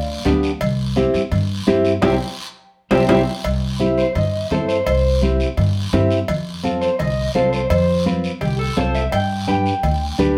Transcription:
Already playing: upright bass D2, clean electric guitar D5 F5
0.25 upright bass D2, nylon-string guitar B3 D4 G4, high conga, low conga, low timbale, short guiro
0.43 short guiro
0.61 upright bass C2, cowbell, high conga, low conga, long guiro
0.96 nylon-string guitar C4 E4 G4, high conga, short guiro
1.14 upright bass G2, short guiro
1.31 upright bass G2, cowbell, high conga, low conga, long guiro
1.67 upright bass G2, nylon-string guitar C4 E4 G4, high conga, short guiro
1.85 short guiro
2.02 upright bass C2, nylon-string guitar C4 E4 G4, clean electric guitar C5 E5 G5, high conga, high timbale, long guiro
2.91 upright bass C2, nylon-string guitar C4 E4 G4, clean electric guitar C5 E5 G5, high conga, high timbale, long guiro
3.08 upright bass C2, nylon-string guitar C4 E4 G4, clean electric guitar C5 E5 G5, high conga, high timbale, long guiro
3.44 upright bass C2, cowbell, long guiro
3.80 nylon-string guitar C4 E4 G4, high conga, short guiro
3.98 clean electric guitar C5, short guiro
4.15 upright bass G2, clean electric guitar D#5, cowbell, high conga, low conga, long guiro
4.51 upright bass G2, nylon-string guitar C4 E4 A4, clean electric guitar C5, high conga, low conga, short guiro
4.68 clean electric guitar C5, short guiro
4.86 upright bass C2, clean electric guitar C5, cowbell, high conga, long guiro
5.22 nylon-string guitar C4 E4 G4, high conga, short guiro
5.40 short guiro
5.57 upright bass G2, cowbell, high conga, low conga, long guiro
5.93 upright bass G2, nylon-string guitar C4 E4 G4, high conga, low conga, low timbale, short guiro
6.11 short guiro
6.28 upright bass F2, cowbell, high conga, low conga, long guiro
6.63 nylon-string guitar C4 F4 A4, high conga, short guiro
6.81 clean electric guitar C5, short guiro
6.99 upright bass C2, clean electric guitar D#5, cowbell, high conga, low conga, long guiro
7.35 upright bass C2, nylon-string guitar C4 F4 A4, clean electric guitar C5, high conga, short guiro
7.53 clean electric guitar C5, short guiro
7.70 upright bass F2, clean electric guitar C5, cowbell, high conga, low conga, long guiro
8.05 nylon-string guitar C4 F4 B4, high conga, short guiro
8.24 short guiro
8.41 upright bass C2, clean electric guitar G4, cowbell, high conga, low conga, long guiro
8.59 clean electric guitar A4
8.77 upright bass C2, nylon-string guitar C4 F4 A4, clean electric guitar C5, high conga, low timbale, short guiro
8.95 clean electric guitar E5, short guiro
9.12 upright bass G2, clean electric guitar G5, cowbell, high conga, long guiro
9.47 nylon-string guitar D4 G4 B4, clean electric guitar G5, high conga, short guiro
9.66 short guiro
9.83 upright bass D2, cowbell, high conga, low conga, long guiro
10.18 upright bass D2, nylon-string guitar D4 G4 B4, high conga, low conga, short guiro

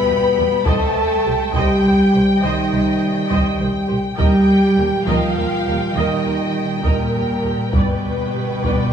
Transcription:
Already playing: trombone section B2 G3, cello section B3, french horn section B4, violin section G5 B5
0.07 double bass section E2, viola section B4
0.38 double bass section E2, viola section G4 B4
0.65 double bass section C2, trombone section C3 G3, cello section A3, french horn section A4, viola section C5 D#5, violin section G5 A5, taiko
1.25 double bass section C2, viola section G4 C5
1.53 double bass section C2, cello section G3, french horn section G4, viola section C5 D#5, violin section G5, taiko
1.84 double bass section C2, viola section C5
2.13 double bass section C2, viola section G4 C5
2.42 double bass section C2, cello section D#3, french horn section D#4, viola section C5 D#5, violin section D#5
2.72 double bass section C2, viola section C5
3.30 double bass section C2, viola section C5 D#5, taiko
3.59 double bass section C2, viola section C5
3.88 double bass section C2, viola section G4 C5
4.17 double bass section D#2, trombone section A#2 G3, cello section G3, french horn section G4, viola section A#4 D#5, violin section G5, taiko
4.77 double bass section D#2, viola section G4 A#4
5.06 double bass section D#2, cello section F3, french horn section F4, viola section A#4 D#5, violin section F5, taiko
5.36 double bass section D#2, viola section A#4
5.66 double bass section D#2, viola section G4 A#4
5.94 double bass section D#2, cello section D#3, french horn section D#4, viola section A#4 D#5, violin section D#5
6.24 double bass section D#2, viola section A#4
6.83 double bass section D#2, cello section A#2, french horn section A#3, violin section A#4, viola section A#4 D#5, taiko
7.14 double bass section D#2, viola section A#4
7.43 double bass section D#2, viola section G4 A#4
7.71 double bass section G2, cello section B2, trombone section D3 G3, french horn section B3, violin section B4 G5, viola section B4 D5, taiko
8.34 double bass section G2, viola section G4 B4
8.64 double bass section G2, viola section B4 D5, taiko

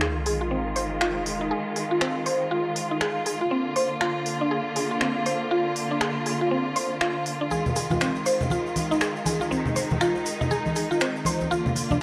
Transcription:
Already playing: string section D#3 G#3 F4, sub drop
0.01 synth arpeggio sound G#4, finger snap
0.26 synth arpeggio sound G#4, open hi-hat
0.41 synth arpeggio sound F4
0.51 synth arpeggio sound C4
0.76 synth arpeggio sound C5, open hi-hat
1.01 synth arpeggio sound F4, finger snap
1.26 open hi-hat
1.41 synth arpeggio sound D#4
1.51 synth arpeggio sound G#4
1.76 synth arpeggio sound G#4, open hi-hat
1.91 synth arpeggio sound F4
2.01 synth arpeggio sound C4, finger snap
2.26 synth arpeggio sound C5, open hi-hat
2.51 synth arpeggio sound F4
2.76 open hi-hat
2.91 synth arpeggio sound D#4
3.01 synth arpeggio sound G#4, finger snap
3.26 synth arpeggio sound G#4, open hi-hat
3.41 synth arpeggio sound F4
3.51 string section D3 A#3, synth arpeggio sound C4
3.76 synth arpeggio sound C5, open hi-hat
4.01 synth arpeggio sound F4, finger snap
4.26 open hi-hat
4.41 synth arpeggio sound D4
4.51 synth arpeggio sound G#4
4.76 synth arpeggio sound G#4, open hi-hat
4.91 synth arpeggio sound F4
5.01 synth arpeggio sound C4, finger snap
5.26 synth arpeggio sound C5, open hi-hat
5.51 synth arpeggio sound F4
5.76 open hi-hat
5.91 synth arpeggio sound D4
6.01 synth arpeggio sound G#4, finger snap
6.26 synth arpeggio sound G#4, open hi-hat
6.41 synth arpeggio sound F4
6.51 synth arpeggio sound C4
6.76 synth arpeggio sound C5, open hi-hat
7.01 synth arpeggio sound F4, finger snap
7.26 open hi-hat
7.41 synth arpeggio sound D4
7.51 string section D#3 G#3, synth arpeggio sound G#4, high conga, shaker
7.66 low conga, shaker
7.76 synth arpeggio sound G#4, open hi-hat, muted conga, shaker
7.90 synth arpeggio sound F4, high conga, low conga, shaker
8.01 synth arpeggio sound C4, finger snap, shaker
8.15 muted conga, shaker
8.26 synth arpeggio sound C5, open hi-hat, shaker
8.41 low conga, shaker
8.50 synth arpeggio sound F4, muted conga, high conga, shaker
8.66 shaker
8.76 open hi-hat, high conga, shaker
8.91 synth arpeggio sound D#4, muted conga, shaker
9.01 synth arpeggio sound G#4, finger snap, shaker
9.16 shaker
9.26 synth arpeggio sound G#4, open hi-hat, high conga, shaker
9.40 synth arpeggio sound F4, muted conga, shaker
9.51 synth arpeggio sound C4, string section D#4, high conga, shaker
9.66 low conga, shaker
9.76 synth arpeggio sound C5, open hi-hat, muted conga, shaker
9.90 high conga, low conga, shaker
10.01 synth arpeggio sound F4, finger snap, shaker
10.15 muted conga, shaker
10.26 open hi-hat, shaker
10.41 synth arpeggio sound D#4, low conga, shaker
10.51 synth arpeggio sound G#4, muted conga, shaker
10.66 high conga, shaker
10.76 synth arpeggio sound G#4, open hi-hat, shaker
10.91 synth arpeggio sound F4, muted conga, shaker
11.00 synth arpeggio sound C4, finger snap, shaker
11.16 shaker
11.25 synth arpeggio sound C5, open hi-hat, high conga, shaker
11.40 muted conga, high conga, shaker
11.51 string section D3 A#3 F4, synth arpeggio sound F4, high conga, shaker
11.66 low conga, shaker
11.75 open hi-hat, muted conga, shaker
11.91 synth arpeggio sound D4, high conga, low conga, shaker

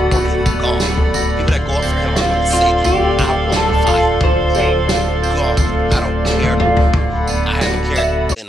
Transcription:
Already playing: clean electric guitar D3 A3 B3 F#4, analog synth pad A4 D5 F#5 B5
0.11 sub bass D1, clean electric guitar A3, kick, floor tom, tambourine
0.46 clean electric guitar B3, kick, tambourine
0.80 clean electric guitar A3, snare, tambourine
0.97 floor tom
1.14 clean electric guitar F#4, floor tom, tambourine
1.48 sub bass D1, clean electric guitar D3, analog synth pad A4 F5 C6, kick, floor tom
1.82 clean electric guitar C4, tambourine
2.16 clean electric guitar F4, snare, tambourine
2.50 clean electric guitar C4 F4, tambourine
2.84 sub bass D1, clean electric guitar A3 G4, floor tom, tambourine
3.18 clean electric guitar C4, kick, tambourine
3.52 clean electric guitar A3 A4, snare, tambourine
3.69 floor tom
3.86 clean electric guitar F4, floor tom, tambourine
4.21 sub bass D1, clean electric guitar D3 C5, kick, floor tom
4.55 clean electric guitar C4, tambourine
4.88 clean electric guitar F4, snare, tambourine
5.22 clean electric guitar C4, tambourine
5.57 sub bass D1, clean electric guitar A3, kick, floor tom, tambourine
5.91 clean electric guitar C4, kick, tambourine
6.26 clean electric guitar A3, snare
6.43 high tom
6.60 clean electric guitar F4, mid tom
6.77 floor tom
6.93 sub bass D1, clean electric guitar D3, analog synth pad A4 F#5 B5, kick, floor tom
7.27 clean electric guitar B3, tambourine
7.61 clean electric guitar F#4, snare, tambourine
7.96 clean electric guitar B3 E5, tambourine
8.29 sub bass D1, clean electric guitar A3 D5, floor tom, tambourine

